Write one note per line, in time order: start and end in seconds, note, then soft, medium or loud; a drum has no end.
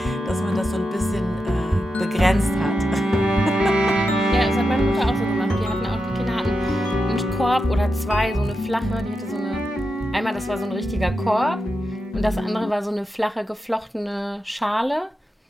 0.00 2.20 D3 medium
0.00 0.28 B3 medium
0.05 0.24 D3 medium
0.05 0.17 B3 medium
0.29 0.58 F#2 medium
0.29 0.41 F#4 medium
0.52 0.65 A3 medium
0.52 frame drum medium
0.64 0.83 D2 medium
0.76 0.89 F#4 medium
1.00 1.10 F#2 medium
1.00 1.25 A3 medium
1.12 1.41 A1 medium
1.24 frame drum soft
1.47 1.57 B1 medium
1.47 1.72 F#4 medium
1.47 frame drum medium
1.71 1.81 F#2 medium
1.83 2.02 E2 medium
1.95 2.07 A3 medium
1.95 2.39 F#6 medium
2.18 2.47 A1 loud
2.18 5.52 G3 loud
2.18 2.43 G3 medium
2.18 2.44 B3 medium
2.18 frame drum medium
2.42 3.12 C#4 medium
2.54 2.63 A1 medium
2.66 2.78 E4 medium
2.77 2.97 C#2 medium
2.89 3.01 A3 medium
3.13 3.39 A1 medium
3.13 3.62 D4 loud
3.13 3.25 G4 medium
3.13 frame drum medium
3.37 3.56 A2 medium
3.37 3.49 A3 medium
3.60 3.89 C#2 medium
3.60 4.10 E4 loud
3.60 3.85 G4 medium
3.84 frame drum medium
3.96 4.15 A1 medium
4.08 4.20 A3 medium
4.08 4.55 D4 medium
4.08 5.44 E6 medium
4.31 4.41 C#2 medium
4.31 4.44 E4 medium
4.43 4.72 E2 medium
4.55 4.68 A3 medium
4.55 4.99 C#4 medium
4.55 frame drum soft
4.79 4.89 G1 medium
4.79 5.04 G4 medium
4.79 frame drum soft
5.03 5.12 C#2 medium
5.03 5.51 C#4 medium
5.15 5.34 A1 medium
5.27 5.51 A3 medium
5.50 5.79 G1 loud
5.50 8.58 F#3 medium
5.50 8.34 B3 medium
5.50 6.86 C#6 medium
5.50 frame drum medium
5.66 7.00 E6 soft
5.74 5.99 F#4 medium
5.86 5.95 G1 medium
6.09 6.28 B1 medium
6.21 6.34 B3 medium
6.45 6.70 G1 medium
6.45 6.57 G4 medium
6.45 frame drum medium
6.68 6.88 G2 medium
6.68 6.81 D4 medium
6.68 8.04 B5 soft
6.85 8.19 D6 soft
6.92 7.21 B1 medium
6.92 7.05 G4 medium
7.16 7.28 B3 medium
7.16 frame drum soft
7.28 7.47 G1 medium
7.40 7.52 G4 medium
7.40 frame drum soft
7.64 7.73 C#2 medium
7.64 7.88 B3 medium
7.76 8.04 D2 medium
8.11 8.20 F#1 medium
8.11 8.36 F#4 medium
8.11 9.01 A5 medium
8.11 frame drum soft
8.34 8.44 C#2 medium
8.46 8.65 G1 medium
8.58 8.70 A3 medium
8.58 frame drum soft
8.81 9.01 G1 medium
8.81 9.07 G3 medium
8.81 9.06 B3 medium
9.05 9.30 B3 medium
9.29 9.54 C#4 medium
9.29 9.41 F#4 medium
9.53 9.62 D2 medium
9.53 9.65 B3 medium
9.53 9.77 D4 medium
9.76 9.86 G1 medium
9.76 10.23 C#4 medium
9.76 10.01 F#4 medium
10.00 10.10 B1 medium
10.12 10.22 D2 medium
10.23 10.73 B3 medium
10.23 10.36 B3 medium
10.35 10.55 G1 medium
10.47 10.60 G4 medium
10.71 11.19 A3 medium
10.71 10.96 B3 medium
10.83 10.93 B1 medium
10.95 11.05 C#2 medium
11.07 11.26 G2 medium
11.19 11.41 G3 medium
11.19 11.31 G4 medium
11.42 11.93 F#3 medium
11.42 11.55 B3 medium
11.66 11.86 C#2 medium
11.66 11.91 F#4 medium
11.92 12.15 G3 medium
12.14 12.33 F#1 medium
12.14 12.70 F#3 medium
12.14 12.26 A3 medium
12.38 12.50 F#4 medium
12.61 12.70 C#4 medium